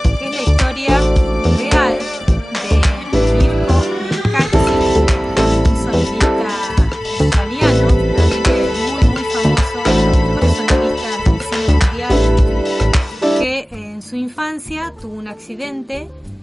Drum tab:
CC |----------------|----------------|x---------------|----------------|
HH |x-oxx-oxx-oxx-ox|x-oxx-oxx-ox----|x-oxx-oxx-oxx-ox|x-oxx-oxx-oxo-ox|
CP |----x-------x---|--x-x-----------|----x-x-----x---|----x-------x---|
SD |----------------|-------------o-o|-r----r---------|-r---------r----|
T2 |----------------|--------------o-|----------------|----------------|
BD |o---o---o---o---|o---o---o-------|o---o---o---o---|o---o---o---o---|

CC |----------------|----------------|
HH |x-oxx-oxx-oxx-ox|x-oxx-oxx-oxo-ox|
CP |----x-x-----x---|--x-x-------x---|
SD |-r----r---------|-r---------r----|
T2 |----------------|----------------|
BD |o---o---o---o---|o---o---o---o---|